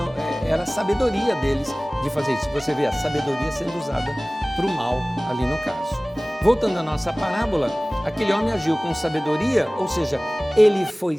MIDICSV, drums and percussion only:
0, 0, Header, 1, 2, 480
1, 0, Start_track
1, 0, Tempo, 499168
1, 402, Time_signature, 2, 2, 24, 8
1, 10485, End_track
2, 0, Start_track
2, 0, Title_t, "Drums"
2, 170, Note_on_c, 9, 38, 45
2, 266, Note_off_c, 9, 38, 0
2, 292, Note_on_c, 9, 38, 77
2, 388, Note_off_c, 9, 38, 0
2, 408, Note_on_c, 9, 36, 75
2, 504, Note_off_c, 9, 36, 0
2, 647, Note_on_c, 9, 38, 78
2, 744, Note_off_c, 9, 38, 0
2, 888, Note_on_c, 9, 36, 61
2, 984, Note_off_c, 9, 36, 0
2, 1129, Note_on_c, 9, 38, 72
2, 1225, Note_off_c, 9, 38, 0
2, 1370, Note_on_c, 9, 36, 73
2, 1466, Note_off_c, 9, 36, 0
2, 1612, Note_on_c, 9, 38, 84
2, 1708, Note_off_c, 9, 38, 0
2, 1850, Note_on_c, 9, 36, 60
2, 1946, Note_off_c, 9, 36, 0
2, 2093, Note_on_c, 9, 38, 87
2, 2189, Note_off_c, 9, 38, 0
2, 2332, Note_on_c, 9, 36, 74
2, 2428, Note_off_c, 9, 36, 0
2, 2574, Note_on_c, 9, 38, 82
2, 2670, Note_off_c, 9, 38, 0
2, 2809, Note_on_c, 9, 36, 57
2, 2905, Note_off_c, 9, 36, 0
2, 3050, Note_on_c, 9, 38, 77
2, 3146, Note_off_c, 9, 38, 0
2, 3288, Note_on_c, 9, 36, 72
2, 3384, Note_off_c, 9, 36, 0
2, 3526, Note_on_c, 9, 38, 81
2, 3622, Note_off_c, 9, 38, 0
2, 3768, Note_on_c, 9, 36, 61
2, 3864, Note_off_c, 9, 36, 0
2, 4009, Note_on_c, 9, 38, 69
2, 4105, Note_off_c, 9, 38, 0
2, 4247, Note_on_c, 9, 36, 76
2, 4343, Note_off_c, 9, 36, 0
2, 4485, Note_on_c, 9, 38, 71
2, 4581, Note_off_c, 9, 38, 0
2, 4727, Note_on_c, 9, 36, 65
2, 4823, Note_off_c, 9, 36, 0
2, 4971, Note_on_c, 9, 38, 78
2, 5067, Note_off_c, 9, 38, 0
2, 5088, Note_on_c, 9, 38, 28
2, 5184, Note_off_c, 9, 38, 0
2, 5207, Note_on_c, 9, 36, 67
2, 5303, Note_off_c, 9, 36, 0
2, 5444, Note_on_c, 9, 38, 74
2, 5540, Note_off_c, 9, 38, 0
2, 5688, Note_on_c, 9, 36, 68
2, 5784, Note_off_c, 9, 36, 0
2, 5930, Note_on_c, 9, 38, 80
2, 6026, Note_off_c, 9, 38, 0
2, 6170, Note_on_c, 9, 36, 86
2, 6266, Note_off_c, 9, 36, 0
2, 6414, Note_on_c, 9, 38, 85
2, 6510, Note_off_c, 9, 38, 0
2, 6652, Note_on_c, 9, 36, 65
2, 6748, Note_off_c, 9, 36, 0
2, 6893, Note_on_c, 9, 38, 84
2, 6989, Note_off_c, 9, 38, 0
2, 7131, Note_on_c, 9, 36, 78
2, 7227, Note_off_c, 9, 36, 0
2, 7374, Note_on_c, 9, 38, 88
2, 7471, Note_off_c, 9, 38, 0
2, 7609, Note_on_c, 9, 38, 44
2, 7611, Note_on_c, 9, 36, 65
2, 7705, Note_off_c, 9, 38, 0
2, 7707, Note_off_c, 9, 36, 0
2, 7851, Note_on_c, 9, 38, 62
2, 7947, Note_off_c, 9, 38, 0
2, 7970, Note_on_c, 9, 38, 66
2, 8066, Note_off_c, 9, 38, 0
2, 10485, End_track
0, 0, End_of_file